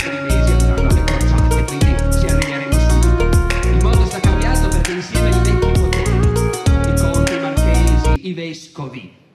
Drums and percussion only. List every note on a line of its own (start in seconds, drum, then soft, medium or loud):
0.00 shaker soft
0.31 shaker medium
0.47 closed hi-hat soft
0.47 shaker soft
0.60 closed hi-hat medium
0.60 shaker soft
0.90 kick loud
0.90 shaker medium
1.08 finger snap medium
1.08 closed hi-hat soft
1.08 shaker soft
1.21 closed hi-hat medium
1.21 shaker soft
1.38 kick medium
1.38 closed hi-hat soft
1.52 shaker medium
1.68 closed hi-hat soft
1.68 shaker soft
1.81 kick loud
1.81 closed hi-hat medium
1.81 shaker soft
1.99 closed hi-hat soft
2.12 shaker medium
2.29 closed hi-hat soft
2.29 shaker soft
2.42 finger snap medium
2.42 closed hi-hat medium
2.42 shaker soft
2.73 shaker medium
2.90 closed hi-hat soft
2.90 shaker soft
3.03 closed hi-hat medium
3.03 shaker soft
3.33 kick loud
3.33 shaker medium
3.50 finger snap medium
3.50 closed hi-hat soft
3.50 shaker soft
3.63 closed hi-hat medium
3.63 shaker soft
3.81 closed hi-hat soft
3.93 kick loud
3.93 shaker medium
4.11 closed hi-hat soft
4.11 shaker soft
4.24 kick loud
4.24 closed hi-hat medium
4.24 shaker soft
4.42 closed hi-hat soft
4.55 shaker medium
4.72 closed hi-hat soft
4.72 shaker soft
4.85 finger snap medium
4.85 closed hi-hat medium
4.85 shaker soft
5.16 shaker medium
5.32 closed hi-hat soft
5.32 shaker soft
5.45 closed hi-hat medium
5.45 shaker soft
5.75 kick loud
5.75 shaker medium
5.93 finger snap medium
5.93 closed hi-hat soft
5.93 shaker soft
6.06 closed hi-hat medium
6.06 shaker soft
6.23 kick medium
6.23 closed hi-hat soft
6.37 shaker medium
6.54 closed hi-hat soft
6.54 shaker soft
6.66 kick loud
6.66 closed hi-hat medium
6.66 shaker soft
6.84 closed hi-hat soft
6.98 shaker medium
7.14 closed hi-hat soft
7.14 shaker soft
7.27 finger snap medium
7.27 closed hi-hat medium
7.27 shaker soft
7.58 shaker medium
7.75 closed hi-hat soft
7.75 shaker soft
7.87 closed hi-hat medium
7.87 shaker soft
8.05 closed hi-hat soft